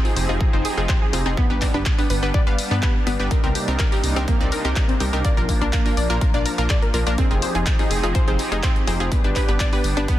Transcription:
Already playing: F3 C4 D#4 G4 G#4
0.05 C4 D#4 F4 G#4, open hi-hat
0.16 F1 C5, open hi-hat
0.29 F1 C4 D#4 F4 G#4
0.41 C4 D#4 F4 G#4, kick
0.53 F1 C4 D#4 F4 C5
0.65 G#4, open hi-hat
0.77 F1 C4 D#4 F4 G#4
0.89 C4 D#4 F4 G4 C5, kick, clap
1.02 G#4
1.13 F1 C4 D#4 F4 G#4, open hi-hat
1.26 F1 C4 D#4 F4 G#4
1.37 G3 B3 D4 G4 B4, kick
1.50 G1 B3 D4 G4 B4
1.62 D5, kick, clap, open hi-hat
1.74 G1 B3 D4 G4 B4
1.86 kick, clap
1.98 B3 D4 G4 B4, open hi-hat
2.10 G1 B4, open hi-hat
2.23 G1 B3 D4 G4 B4
2.34 B3 D4 G4 B4 D5, kick
2.47 G1 B3 D4 G4 B4 F5
2.58 open hi-hat
2.71 G2 B3 D4 G4 B4
2.83 B3 D4 G4 B4, kick, clap
3.07 G1 B3 D4 G4 B4, open hi-hat
3.19 G1 B3 D4 G4 B4
3.31 C3 A#3 C4 D#4 G4 A#4, kick, closed hi-hat
3.44 C2 C4 D#4 G4 A#4, closed hi-hat
3.55 G4, open hi-hat
3.68 C2 C4 D#4 G4 A#4, closed hi-hat
3.79 A#4, kick, clap, closed hi-hat
3.92 C4 D#4 G4 A#4, open hi-hat
4.04 C2, open hi-hat
4.16 C2 C4 D#4 G4 A#4, closed hi-hat
4.28 A#3 C4 D#4 G4 A#4, kick, closed hi-hat
4.41 C2 C4 D#4 G4 D5, closed hi-hat
4.52 A#4, open hi-hat
4.65 C2 C4 D#4 G4 A#4, closed hi-hat
4.76 C4 D#4 G4 A#4, kick, clap, closed hi-hat
4.89 C4, closed hi-hat
5.00 C2 C4 D#4 G4 A#4, open hi-hat
5.13 C2 C4 D#4 G4 A#4, closed hi-hat
5.25 F3 A#3 D4 F4 A#4 D5, kick, closed hi-hat
5.37 A#1 A#3 D4 F4 A#4, closed hi-hat
5.49 kick, open hi-hat
5.61 A#1 A#3 D4 F4 A#4, closed hi-hat
5.73 A#3, kick, clap, closed hi-hat
5.86 A#3 D4 F4 A#4, open hi-hat
5.97 A#1 D5, open hi-hat
6.10 A#1 A#3 D4 F4 A#4, closed hi-hat
6.21 A#3 D4 F4 A#4, kick, closed hi-hat
6.34 A#1 A#3 D4 F4 D5, closed hi-hat
6.46 A#4, open hi-hat
6.58 A#1 A#3 D4 F4 A#4, closed hi-hat
6.70 A#3 F4 G#4 D5, kick, clap, closed hi-hat
6.82 A#4, closed hi-hat
6.94 A#1 A#3 D4 F4 A#4, open hi-hat
7.07 A#1 A#3 D4 F4 A#4, closed hi-hat
7.18 C4 D#4 F4 G4 G#4, kick, closed hi-hat
7.31 F1 C4 D#4 F4 G#4, closed hi-hat
7.42 C5, open hi-hat
7.55 F1 C4 D#4 F4 G#4, closed hi-hat
7.66 kick, clap, closed hi-hat
7.79 C4 D#4 F4 G#4, open hi-hat
7.91 F1 G#4, open hi-hat
8.03 F1 C4 D#4 F4 G#4, closed hi-hat
8.15 C4 D#4 F4 G#4 C5, kick, closed hi-hat
8.28 F1 C4 D#4 F4 G#4 C5, closed hi-hat
8.39 open hi-hat
8.52 F1 C4 D#4 F4 G#4, closed hi-hat
8.63 C4 D#4 F4 G4, kick, clap, closed hi-hat
8.76 closed hi-hat
8.87 F1 C4 D#4 F4 G#4 C5, open hi-hat
9.00 F1 C4 D#4 F4 G#4, closed hi-hat
9.12 B3 D4 G4 B4, kick, closed hi-hat
9.24 G1 B3 D4 G4 B4, closed hi-hat
9.36 B4, kick, clap, open hi-hat
9.48 G1 B3 D4 G4 B4, closed hi-hat
9.60 D5, kick, clap, closed hi-hat
9.73 B3 D4 G4 B4, open hi-hat
9.84 G1, open hi-hat
9.97 G1 B3 D4 G4 B4, closed hi-hat
10.08 B3 D4 G4 B4, kick, closed hi-hat

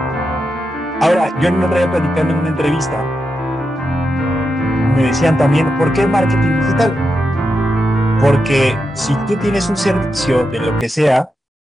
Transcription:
0.12 D2 D3 F4 A4
0.52 A#3
0.72 D4
0.93 A3 E4
1.14 F4
1.34 F2 F3 C4 A4
1.95 D4
2.15 C4
2.36 D4
2.56 C2 C3 E4 G4
2.77 F4
2.97 G4
3.18 F4
3.37 E4
3.58 D4
3.77 F1 F2 C4 C5
4.18 G1 G2 A#4
4.58 A1 A2 A4
4.78 D1 D2
4.98 E1 E2 G4
5.18 F4
5.39 C2 C3 E4
5.59 F4
5.78 A#1 A#2 G4
5.98 A#4
6.16 A1 A2 C5
6.56 G1 G2
6.75 A#4
6.95 F1 F2 A4
7.14 G4
7.34 A1 A2 A3 F4
7.54 G4
7.74 A4
7.95 A#4
8.15 C5
8.35 D5
8.56 G1 G2 G3 E5
8.97 C2 C3 A3
9.37 A#1 A#2 A#3
9.57 F3
9.77 A1 A2 G3 D5
10.16 G1 G2 E4 C5
10.57 A1 A2 D4 A#4

